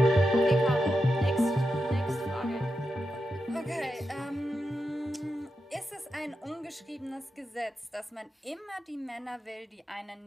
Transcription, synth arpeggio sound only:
0, 0, Header, 1, 2, 480
1, 0, Start_track
1, 0, Key_signature, -2, "minor"
1, 0, Tempo, 697674
1, 1072, Time_signature, 4, 2, 24, 8
1, 5993, End_track
2, 0, Start_track
2, 0, Title_t, "Synth arpeggio sound"
2, 0, Program_c, 0, 84
2, 111, Note_on_c, 0, 43, 76
2, 167, Note_off_c, 0, 43, 0
2, 231, Note_on_c, 0, 58, 92
2, 314, Note_off_c, 0, 58, 0
2, 351, Note_on_c, 0, 48, 92
2, 407, Note_off_c, 0, 48, 0
2, 472, Note_on_c, 0, 50, 69
2, 527, Note_off_c, 0, 50, 0
2, 591, Note_on_c, 0, 43, 94
2, 647, Note_off_c, 0, 43, 0
2, 713, Note_on_c, 0, 48, 90
2, 746, Note_off_c, 0, 48, 0
2, 834, Note_on_c, 0, 43, 78
2, 888, Note_off_c, 0, 43, 0
2, 952, Note_on_c, 0, 58, 93
2, 1035, Note_off_c, 0, 58, 0
2, 1073, Note_on_c, 0, 48, 94
2, 1128, Note_off_c, 0, 48, 0
2, 1194, Note_on_c, 0, 50, 67
2, 1248, Note_off_c, 0, 50, 0
2, 1312, Note_on_c, 0, 43, 87
2, 1367, Note_off_c, 0, 43, 0
2, 1434, Note_on_c, 0, 48, 98
2, 1466, Note_off_c, 0, 48, 0
2, 1553, Note_on_c, 0, 43, 76
2, 1608, Note_off_c, 0, 43, 0
2, 1675, Note_on_c, 0, 58, 95
2, 1756, Note_off_c, 0, 58, 0
2, 1793, Note_on_c, 0, 48, 91
2, 1848, Note_off_c, 0, 48, 0
2, 1915, Note_on_c, 0, 50, 67
2, 1969, Note_off_c, 0, 50, 0
2, 2036, Note_on_c, 0, 43, 96
2, 2089, Note_off_c, 0, 43, 0
2, 2155, Note_on_c, 0, 48, 93
2, 2187, Note_off_c, 0, 48, 0
2, 2275, Note_on_c, 0, 43, 68
2, 2329, Note_off_c, 0, 43, 0
2, 2394, Note_on_c, 0, 58, 98
2, 2476, Note_off_c, 0, 58, 0
2, 2515, Note_on_c, 0, 48, 100
2, 2569, Note_off_c, 0, 48, 0
2, 2634, Note_on_c, 0, 50, 62
2, 2688, Note_off_c, 0, 50, 0
2, 2754, Note_on_c, 0, 43, 99
2, 2808, Note_off_c, 0, 43, 0
2, 2872, Note_on_c, 0, 48, 93
2, 2905, Note_off_c, 0, 48, 0
2, 2992, Note_on_c, 0, 43, 74
2, 3047, Note_off_c, 0, 43, 0
2, 3113, Note_on_c, 0, 58, 87
2, 3195, Note_off_c, 0, 58, 0
2, 3234, Note_on_c, 0, 48, 91
2, 3288, Note_off_c, 0, 48, 0
2, 3355, Note_on_c, 0, 50, 73
2, 3409, Note_off_c, 0, 50, 0
2, 3476, Note_on_c, 0, 43, 92
2, 3529, Note_off_c, 0, 43, 0
2, 3593, Note_on_c, 0, 48, 94
2, 3625, Note_off_c, 0, 48, 0
2, 3715, Note_on_c, 0, 43, 69
2, 3768, Note_off_c, 0, 43, 0
2, 3835, Note_on_c, 0, 58, 91
2, 3916, Note_off_c, 0, 58, 0
2, 3955, Note_on_c, 0, 48, 92
2, 4008, Note_off_c, 0, 48, 0
2, 4076, Note_on_c, 0, 50, 70
2, 4129, Note_off_c, 0, 50, 0
2, 4197, Note_on_c, 0, 43, 86
2, 4277, Note_off_c, 0, 43, 0
2, 4318, Note_on_c, 0, 53, 94
2, 4370, Note_off_c, 0, 53, 0
2, 4439, Note_on_c, 0, 46, 96
2, 4518, Note_off_c, 0, 46, 0
2, 4559, Note_on_c, 0, 50, 63
2, 4589, Note_off_c, 0, 50, 0
2, 4679, Note_on_c, 0, 55, 96
2, 4758, Note_off_c, 0, 55, 0
2, 4797, Note_on_c, 0, 43, 73
2, 4850, Note_off_c, 0, 43, 0
2, 5993, End_track
0, 0, End_of_file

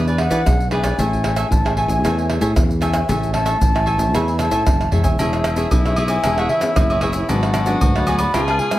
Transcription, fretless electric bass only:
0, 0, Header, 1, 2, 480
1, 0, Start_track
1, 0, Key_signature, 3, "major"
1, 0, Tempo, 525855
1, 903, Time_signature, 4, 2, 24, 8
1, 4743, Key_signature, 4, "major"
1, 8016, End_track
2, 0, Start_track
2, 0, Title_t, "Fretless electric bass"
2, 0, Program_c, 0, 35
2, 0, Note_on_c, 0, 40, 103
2, 244, Note_off_c, 0, 40, 0
2, 278, Note_on_c, 0, 52, 76
2, 390, Note_off_c, 0, 52, 0
2, 418, Note_on_c, 0, 35, 83
2, 828, Note_off_c, 0, 35, 0
2, 896, Note_on_c, 0, 33, 90
2, 1307, Note_off_c, 0, 33, 0
2, 1376, Note_on_c, 0, 33, 89
2, 1685, Note_off_c, 0, 33, 0
2, 1719, Note_on_c, 0, 33, 99
2, 1861, Note_off_c, 0, 33, 0
2, 1861, Note_on_c, 0, 40, 104
2, 2168, Note_off_c, 0, 40, 0
2, 2199, Note_on_c, 0, 45, 82
2, 2311, Note_off_c, 0, 45, 0
2, 2341, Note_on_c, 0, 40, 83
2, 2750, Note_off_c, 0, 40, 0
2, 2819, Note_on_c, 0, 33, 91
2, 3229, Note_off_c, 0, 33, 0
2, 3297, Note_on_c, 0, 33, 91
2, 3605, Note_off_c, 0, 33, 0
2, 3634, Note_on_c, 0, 33, 92
2, 3777, Note_off_c, 0, 33, 0
2, 3777, Note_on_c, 0, 40, 97
2, 4086, Note_off_c, 0, 40, 0
2, 4116, Note_on_c, 0, 45, 82
2, 4229, Note_off_c, 0, 45, 0
2, 4261, Note_on_c, 0, 30, 79
2, 4478, Note_off_c, 0, 30, 0
2, 4489, Note_on_c, 0, 28, 80
2, 4711, Note_off_c, 0, 28, 0
2, 4742, Note_on_c, 0, 28, 86
2, 5150, Note_off_c, 0, 28, 0
2, 5221, Note_on_c, 0, 35, 92
2, 5629, Note_off_c, 0, 35, 0
2, 5701, Note_on_c, 0, 28, 93
2, 5905, Note_off_c, 0, 28, 0
2, 6178, Note_on_c, 0, 30, 88
2, 6587, Note_off_c, 0, 30, 0
2, 6659, Note_on_c, 0, 32, 87
2, 7068, Note_off_c, 0, 32, 0
2, 7137, Note_on_c, 0, 38, 95
2, 7547, Note_off_c, 0, 38, 0
2, 7621, Note_on_c, 0, 37, 95
2, 7825, Note_off_c, 0, 37, 0
2, 8016, End_track
0, 0, End_of_file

